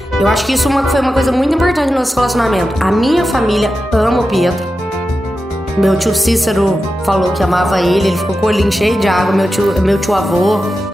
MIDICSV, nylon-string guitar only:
0, 0, Header, 1, 2, 480
1, 0, Start_track
1, 0, Tempo, 583658
1, 1786, Time_signature, 4, 2, 24, 8
1, 8986, End_track
2, 0, Start_track
2, 0, Title_t, "Nylon-string guitar"
2, 0, Program_c, 0, 24
2, 101, Note_on_c, 0, 62, 88
2, 104, Note_on_c, 0, 65, 93
2, 107, Note_on_c, 0, 67, 89
2, 182, Note_off_c, 0, 65, 0
2, 182, Note_off_c, 0, 67, 0
2, 183, Note_off_c, 0, 62, 0
2, 214, Note_on_c, 0, 62, 80
2, 214, Note_on_c, 0, 67, 89
2, 215, Note_on_c, 0, 65, 84
2, 296, Note_off_c, 0, 67, 0
2, 297, Note_off_c, 0, 65, 0
2, 298, Note_off_c, 0, 62, 0
2, 477, Note_on_c, 0, 62, 85
2, 481, Note_on_c, 0, 65, 83
2, 481, Note_on_c, 0, 67, 96
2, 551, Note_off_c, 0, 62, 0
2, 551, Note_off_c, 0, 67, 0
2, 553, Note_off_c, 0, 65, 0
2, 687, Note_on_c, 0, 62, 99
2, 693, Note_on_c, 0, 65, 102
2, 694, Note_on_c, 0, 67, 97
2, 773, Note_off_c, 0, 62, 0
2, 774, Note_off_c, 0, 67, 0
2, 775, Note_off_c, 0, 65, 0
2, 956, Note_on_c, 0, 65, 101
2, 960, Note_on_c, 0, 67, 100
2, 961, Note_on_c, 0, 62, 98
2, 1030, Note_off_c, 0, 65, 0
2, 1032, Note_off_c, 0, 62, 0
2, 1032, Note_off_c, 0, 67, 0
2, 1307, Note_on_c, 0, 62, 92
2, 1312, Note_on_c, 0, 65, 80
2, 1313, Note_on_c, 0, 67, 91
2, 1385, Note_off_c, 0, 62, 0
2, 1385, Note_off_c, 0, 65, 0
2, 1387, Note_off_c, 0, 67, 0
2, 1786, Note_on_c, 0, 48, 44
2, 1790, Note_on_c, 0, 55, 44
2, 1791, Note_on_c, 0, 59, 47
2, 1796, Note_on_c, 0, 64, 47
2, 1988, Note_off_c, 0, 55, 0
2, 1990, Note_off_c, 0, 59, 0
2, 1992, Note_off_c, 0, 64, 0
2, 2019, Note_on_c, 0, 55, 47
2, 2025, Note_on_c, 0, 59, 48
2, 2025, Note_on_c, 0, 64, 59
2, 2242, Note_off_c, 0, 48, 0
2, 2268, Note_on_c, 0, 43, 55
2, 2344, Note_off_c, 0, 55, 0
2, 2346, Note_off_c, 0, 59, 0
2, 2347, Note_off_c, 0, 64, 0
2, 2396, Note_on_c, 0, 55, 60
2, 2400, Note_on_c, 0, 59, 56
2, 2401, Note_on_c, 0, 64, 51
2, 2593, Note_off_c, 0, 55, 0
2, 2593, Note_off_c, 0, 59, 0
2, 2595, Note_off_c, 0, 64, 0
2, 2616, Note_on_c, 0, 56, 66
2, 2619, Note_on_c, 0, 63, 63
2, 2621, Note_on_c, 0, 67, 72
2, 2722, Note_off_c, 0, 43, 0
2, 2752, Note_on_c, 0, 48, 48
2, 2942, Note_off_c, 0, 56, 0
2, 2942, Note_off_c, 0, 63, 0
2, 2945, Note_off_c, 0, 67, 0
2, 2983, Note_on_c, 0, 56, 48
2, 2986, Note_on_c, 0, 63, 48
2, 2988, Note_on_c, 0, 67, 51
2, 3204, Note_off_c, 0, 48, 0
2, 3209, Note_off_c, 0, 56, 0
2, 3210, Note_off_c, 0, 63, 0
2, 3212, Note_off_c, 0, 67, 0
2, 3227, Note_on_c, 0, 48, 54
2, 3360, Note_on_c, 0, 56, 55
2, 3364, Note_on_c, 0, 63, 53
2, 3366, Note_on_c, 0, 67, 61
2, 3554, Note_off_c, 0, 56, 0
2, 3556, Note_off_c, 0, 63, 0
2, 3557, Note_off_c, 0, 67, 0
2, 3570, Note_on_c, 0, 57, 53
2, 3576, Note_on_c, 0, 60, 52
2, 3577, Note_on_c, 0, 65, 66
2, 3682, Note_off_c, 0, 48, 0
2, 3702, Note_on_c, 0, 53, 41
2, 3899, Note_off_c, 0, 57, 0
2, 3902, Note_off_c, 0, 60, 0
2, 3902, Note_off_c, 0, 65, 0
2, 4045, Note_on_c, 0, 57, 53
2, 4051, Note_on_c, 0, 60, 53
2, 4053, Note_on_c, 0, 65, 60
2, 4159, Note_off_c, 0, 53, 0
2, 4183, Note_on_c, 0, 48, 54
2, 4257, Note_off_c, 0, 57, 0
2, 4258, Note_off_c, 0, 60, 0
2, 4260, Note_off_c, 0, 65, 0
2, 4305, Note_on_c, 0, 57, 60
2, 4308, Note_on_c, 0, 60, 53
2, 4314, Note_on_c, 0, 65, 59
2, 4506, Note_off_c, 0, 57, 0
2, 4508, Note_off_c, 0, 60, 0
2, 4510, Note_off_c, 0, 65, 0
2, 4523, Note_on_c, 0, 58, 62
2, 4526, Note_on_c, 0, 61, 61
2, 4528, Note_on_c, 0, 67, 69
2, 4639, Note_off_c, 0, 48, 0
2, 4668, Note_on_c, 0, 51, 55
2, 4975, Note_off_c, 0, 58, 0
2, 4977, Note_off_c, 0, 61, 0
2, 4978, Note_off_c, 0, 67, 0
2, 5005, Note_on_c, 0, 58, 63
2, 5009, Note_on_c, 0, 61, 63
2, 5013, Note_on_c, 0, 67, 66
2, 5122, Note_off_c, 0, 51, 0
2, 5153, Note_on_c, 0, 46, 52
2, 5216, Note_off_c, 0, 58, 0
2, 5218, Note_off_c, 0, 61, 0
2, 5221, Note_off_c, 0, 67, 0
2, 5282, Note_on_c, 0, 58, 63
2, 5285, Note_on_c, 0, 61, 56
2, 5289, Note_on_c, 0, 67, 68
2, 5475, Note_off_c, 0, 58, 0
2, 5476, Note_off_c, 0, 61, 0
2, 5478, Note_off_c, 0, 67, 0
2, 5493, Note_on_c, 0, 56, 57
2, 5494, Note_on_c, 0, 60, 53
2, 5501, Note_on_c, 0, 67, 59
2, 5605, Note_off_c, 0, 46, 0
2, 5634, Note_on_c, 0, 51, 42
2, 5852, Note_off_c, 0, 56, 0
2, 5852, Note_off_c, 0, 60, 0
2, 5858, Note_off_c, 0, 67, 0
2, 5862, Note_on_c, 0, 56, 55
2, 5862, Note_on_c, 0, 60, 51
2, 5868, Note_on_c, 0, 67, 58
2, 6086, Note_off_c, 0, 51, 0
2, 6106, Note_on_c, 0, 51, 54
2, 6185, Note_off_c, 0, 56, 0
2, 6185, Note_off_c, 0, 60, 0
2, 6188, Note_off_c, 0, 67, 0
2, 6234, Note_on_c, 0, 56, 58
2, 6237, Note_on_c, 0, 60, 54
2, 6243, Note_on_c, 0, 67, 68
2, 6431, Note_off_c, 0, 56, 0
2, 6433, Note_off_c, 0, 60, 0
2, 6434, Note_off_c, 0, 67, 0
2, 6448, Note_off_c, 0, 51, 0
2, 6451, Note_on_c, 0, 52, 72
2, 6454, Note_on_c, 0, 57, 68
2, 6458, Note_on_c, 0, 60, 62
2, 6588, Note_on_c, 0, 41, 55
2, 6780, Note_off_c, 0, 52, 0
2, 6782, Note_off_c, 0, 57, 0
2, 6783, Note_off_c, 0, 60, 0
2, 6818, Note_on_c, 0, 52, 43
2, 6822, Note_on_c, 0, 57, 52
2, 6828, Note_on_c, 0, 60, 55
2, 7043, Note_off_c, 0, 41, 0
2, 7047, Note_off_c, 0, 52, 0
2, 7050, Note_off_c, 0, 57, 0
2, 7051, Note_off_c, 0, 60, 0
2, 7069, Note_on_c, 0, 48, 53
2, 7192, Note_on_c, 0, 52, 66
2, 7198, Note_on_c, 0, 57, 59
2, 7200, Note_on_c, 0, 60, 68
2, 7391, Note_off_c, 0, 52, 0
2, 7393, Note_off_c, 0, 57, 0
2, 7395, Note_off_c, 0, 60, 0
2, 7417, Note_on_c, 0, 55, 49
2, 7422, Note_on_c, 0, 59, 55
2, 7422, Note_on_c, 0, 62, 56
2, 7524, Note_off_c, 0, 48, 0
2, 7550, Note_on_c, 0, 43, 46
2, 7744, Note_off_c, 0, 55, 0
2, 7745, Note_off_c, 0, 59, 0
2, 7746, Note_off_c, 0, 62, 0
2, 7782, Note_on_c, 0, 55, 47
2, 7786, Note_on_c, 0, 59, 46
2, 7789, Note_on_c, 0, 62, 51
2, 8005, Note_off_c, 0, 43, 0
2, 8010, Note_off_c, 0, 55, 0
2, 8011, Note_off_c, 0, 59, 0
2, 8013, Note_off_c, 0, 62, 0
2, 8030, Note_on_c, 0, 50, 51
2, 8152, Note_on_c, 0, 55, 59
2, 8155, Note_on_c, 0, 59, 60
2, 8161, Note_on_c, 0, 62, 59
2, 8351, Note_off_c, 0, 55, 0
2, 8353, Note_off_c, 0, 59, 0
2, 8355, Note_off_c, 0, 62, 0
2, 8373, Note_on_c, 0, 55, 63
2, 8377, Note_on_c, 0, 59, 64
2, 8377, Note_on_c, 0, 62, 73
2, 8485, Note_off_c, 0, 50, 0
2, 8505, Note_on_c, 0, 43, 48
2, 8702, Note_off_c, 0, 55, 0
2, 8704, Note_off_c, 0, 59, 0
2, 8704, Note_off_c, 0, 62, 0
2, 8743, Note_on_c, 0, 55, 55
2, 8747, Note_on_c, 0, 59, 41
2, 8750, Note_on_c, 0, 62, 49
2, 8963, Note_off_c, 0, 43, 0
2, 8986, Note_off_c, 0, 55, 0
2, 8986, Note_off_c, 0, 59, 0
2, 8986, Note_off_c, 0, 62, 0
2, 8986, End_track
0, 0, End_of_file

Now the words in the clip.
eu acho que isso uma- foi uma coisa muito importante no nosso relacionamento. A minha família ama o Pietro. Meu tio Cícero falou que amava ele, ele ficou com o olhinho cheio de água, meu tio, meu tio avô.